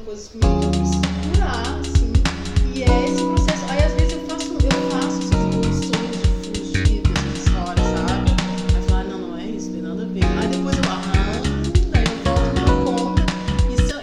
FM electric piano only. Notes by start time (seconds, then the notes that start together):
0.42 D#2 F#3 C#4 F4 G#4
2.87 F#3 C#4 D#4 B4
4.71 F#3 C#4 D#4 B4
5.32 F#3 C#4 D#4 A#4
7.76 F#3 B3 D#4 A4
7.85 A#4
10.21 F#3 C#4 F4 G#4
12.26 F4 C#5
12.37 C#4 A#4
12.57 A#3 F#4
12.66 F#3 C#4 D#4 B4